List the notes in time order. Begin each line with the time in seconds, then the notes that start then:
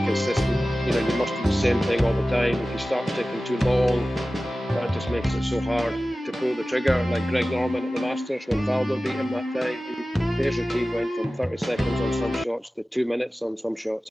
Already playing: G2 C3 E3 C4 E4 G4 C5 D5
0.00 G3
0.06 C5, tambourine
0.11 C4 E4 G4
0.23 G3 C4 E4, tambourine
0.36 C2 C3 E3 G3 C4 E4 G4 C5 E5, kick, snare, tambourine
0.41 E4
0.55 high tom
0.65 E3 G3 C4 E4
0.77 G3 C4 E4
0.89 C3 E3 G3 E4 G4 C5 D5, snare, tambourine
0.93 C4 E4 G4
1.08 snare
1.18 E3 G3 C4 E4 G4, tambourine
1.32 G3 C4 E4
1.43 G2 G3 C4 E4 G4 C5 E5, floor tom, tambourine
1.60 G3 C4 E4, floor tom
1.71 C4 E4 G4
1.81 snare
1.86 G3 C4 E4
1.98 C2 C3 G3 C4 E4 G4 C5 E5, kick, ride
2.28 G3
2.53 G3 C4 E4 G4 C5 E5, snare, ride
2.81 G4
3.06 G3 C4 E4 G4 C5 E5, snare, ride
3.36 G3
3.59 C2 C3 G3 C4 E4 G4, kick, ride
3.88 G3, ride
4.15 G3 C4 E4 G4 C5 E5, snare
4.34 snare
4.42 C4 E4 G4
4.68 G3 C4 E4 G4 C5 D5, mid tom
4.72 G4
4.89 mid tom
4.96 G3
5.07 floor tom
5.24 C2 C4, kick, ride
5.78 E4, cross-stick, ride
6.18 D4
6.33 D4, cross-stick, ride
6.62 D4
6.87 F2 C4, kick, ride
7.15 ride
7.42 cross-stick, ride
7.96 cross-stick, ride
8.51 G#2 D4, kick, ride
9.06 C4, cross-stick, ride
9.55 D4
9.61 D#4, cross-stick, ride
10.15 A#1, kick, ride
10.20 F4
10.43 ride
10.70 cross-stick, ride
11.24 high tom
11.43 mid tom
11.62 snare
11.77 C2 C3 G3 C4 E4 G4, kick, ride, splash
12.05 G4
12.32 G3 C4 E4 G4, cross-stick, ride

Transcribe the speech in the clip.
consistent. You know, you must do the same thing all the time. If you start taking too long, that just makes it so hard to pull the trigger. Like Greg Norman at the Masters when Faldo beat him that time, his routine went from 30 seconds on some shots to two minutes on some shots,